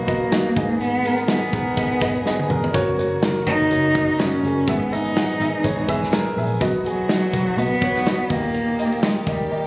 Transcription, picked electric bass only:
Already playing: B1
0.57 G#1
1.53 G#1
1.77 G#1
2.50 E1
2.74 F#1
3.47 F#1
3.71 F#1
4.43 F#1
4.67 G#1
5.40 G#1
5.64 G#1
6.37 A#1
6.61 B1
7.33 B1
7.57 B1
8.30 D#2
9.27 D#2

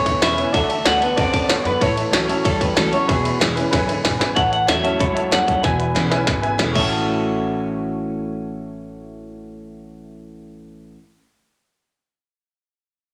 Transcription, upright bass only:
0.21 E2
0.54 D2
0.85 D2
1.18 F#2
1.49 D2
1.65 F#2
1.82 A1
2.12 C#2
2.45 D2
2.77 C#2
3.09 E1
3.41 E1
3.73 G#1
4.04 E1
4.20 G#1
4.37 A1
4.68 E2
5.00 C#2
5.32 D#2
5.64 E1
5.95 B1
6.28 G#1
6.60 E1
6.76 A1

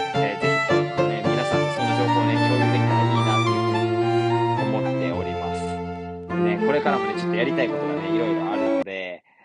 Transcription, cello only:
0.14 C#3
0.42 C#3
0.70 D3
0.97 D3
1.25 D3
1.52 D3
1.80 A#2
3.46 A2
4.02 A#2
4.58 C3
5.14 F2
6.30 F4
6.58 A4
6.86 G4
7.14 F4
7.42 E4
7.69 D4
7.97 E4
8.53 E4

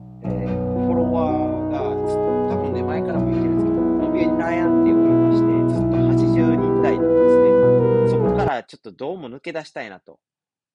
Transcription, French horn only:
0.26 B3
1.28 D#4
1.80 G#4
2.72 F#4
3.13 E4
3.99 D#4
4.42 E4
5.73 E4
6.58 G4
6.98 B4
7.80 A#4
8.22 G#4

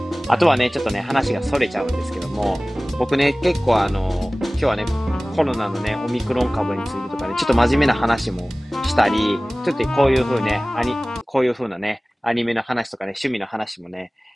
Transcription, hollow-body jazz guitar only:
Already playing: F3 C4 D#4 C5
0.27 C#5
0.60 D5
0.78 B4
1.11 E3 A#3 C#4
1.26 B3 B4
1.46 D3 D4
1.60 F#3 F#4
1.76 D#3 A#3 C4 G4
1.80 B3 B4
1.93 C4 C5
2.42 D#3 A#3 C4 G4 A#4
2.46 A#3
2.60 A3 A4
2.75 D#3 A#3 C4 G4
2.93 C5
3.26 A#4
3.45 A#4
3.74 F3 A3 D#4 F#4
4.41 G3 C4 D4
5.07 G3 C4 D4
6.41 G#3 D4 F4
7.73 D#3 G3 D4 F4
9.06 B3 F4 G#4

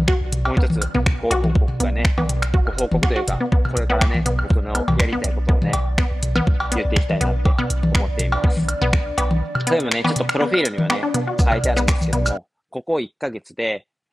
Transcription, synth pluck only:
0.08 F#4
0.57 B3
0.95 B3
1.31 F#4
1.80 B3
2.18 B3
2.54 F#4
3.03 F#4
3.16 F#4
3.41 B3
3.52 B3
3.90 B3
4.26 B3
4.75 B3
5.13 B3
5.49 B3
5.98 B3
6.36 B3
6.72 B3
7.21 B3
7.59 B3
7.95 B3
8.44 B3
8.81 B3
9.18 B3
9.67 B3
10.04 B3
10.41 B3
10.90 B3
11.03 D4
11.14 B3
11.27 F#4
11.39 B3
11.77 B3
12.13 B3

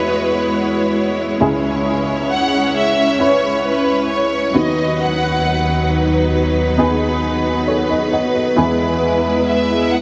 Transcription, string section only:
Already playing: G#3 B3 E4 C#5
1.41 C#4 C#5
4.55 D#2 F#3 B3 D#4 B4
8.57 G#3 E4

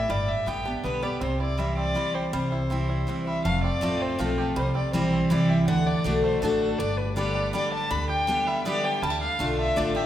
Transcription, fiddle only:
Already playing: E5
0.10 D5
0.29 E5
0.48 G5
0.84 B4
1.03 D5
1.22 C5
1.40 D5
1.59 E5
1.77 D5
2.14 C5
2.33 C5
3.26 E5
3.44 F5
3.63 D5
4.01 C5
4.20 A4
4.38 A4
4.57 C5
4.75 D5
4.94 C5
5.31 D5
5.49 E5
5.67 F#5
5.86 D5
6.23 C5
6.42 A4
6.60 A4
6.79 D5
6.97 B4
7.16 D5
7.54 D5
7.72 A5
7.91 B5
8.09 G5
8.47 E5
8.66 D5
8.84 G5
9.02 A5
9.21 F5
9.58 E5
9.77 D5
9.96 E5

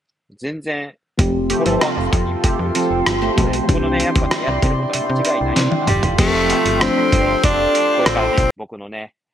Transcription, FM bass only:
1.19 F1
1.66 G1
1.97 F1
2.13 F2
2.44 F2
2.59 F2
2.90 F1
3.06 G1
3.38 B1
3.69 C2
4.16 D2
4.47 C2
4.62 C3
4.94 C3
5.10 C3
5.41 C2
5.56 C3
5.87 F1
6.03 E1
6.18 F1
6.65 G1
7.12 G1
7.44 F1
8.06 A1
8.38 B1

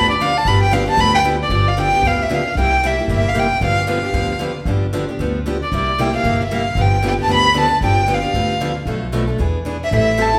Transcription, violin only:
0.10 D5
0.21 F5
0.37 A5
0.47 B5
0.62 G5
0.73 F5
0.90 A5
1.00 B5
1.14 G5
1.43 D5
1.53 D5
1.68 F5
1.81 G5
2.07 F5
2.22 E5
2.34 F5
2.60 G5
2.86 E5
3.13 E5
3.28 F5
3.39 G5
3.65 F5
3.90 F5
5.62 D5
5.75 D5
6.00 G5
6.17 F5
6.44 E5
6.55 F5
6.81 G5
7.08 G5
7.22 A5
7.34 B5
7.60 A5
7.85 G5
8.14 F5
9.84 E5
9.96 E5
10.21 A5

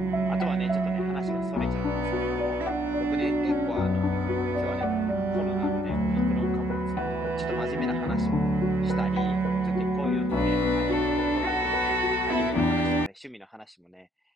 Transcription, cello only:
Already playing: F#3
1.56 B3
2.61 E4
2.68 D4
3.50 C#4
3.76 B3
4.83 A3
5.10 G3
5.88 F#3
6.97 E3
8.07 F#3
10.34 D4
11.45 F#4
12.30 E4
12.56 D4

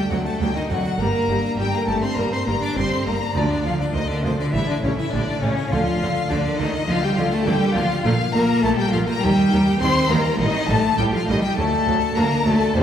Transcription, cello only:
0.11 F#3
0.25 A3
0.41 G3
0.55 D#3
0.70 F#3
1.00 A#3
1.59 G3
1.73 A#3
1.89 A3
2.03 C4
2.18 A#3
2.33 C4
2.47 A#3
2.62 D4
2.76 C4
3.06 A#3
3.35 D3
3.66 F3
3.79 D3
3.92 D#3
4.08 D3
4.22 C3
4.37 D3
4.53 E3
4.69 D3
4.82 C#3
4.98 E3
5.12 D3
5.42 C#3
5.72 F3
6.30 D3
6.59 D#3
6.86 F3
7.03 G3
7.16 F3
7.30 A3
7.45 G3
7.75 F3
8.05 F3
8.33 A#3
8.63 A3
8.78 G3
8.91 F3
9.06 A#3
9.20 G3
9.79 C4
10.09 A#3
10.38 D#3
10.69 A3
10.98 G3
11.13 F3
11.27 D#3
11.41 G3
11.57 A3
12.16 A#3
12.46 A3
12.76 C3

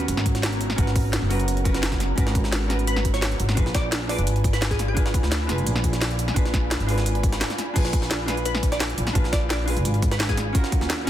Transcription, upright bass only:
0.08 G#1
0.78 G#1
1.22 F#1
2.18 G#1
3.40 G#1
3.57 A#1
4.19 F1
4.27 G#1
5.23 D2
5.49 F1
5.66 A#1
6.36 A#1
6.80 G#1
7.76 A#1
8.98 A#1
9.15 A#1
9.77 F1
9.85 G#1
10.81 D#2

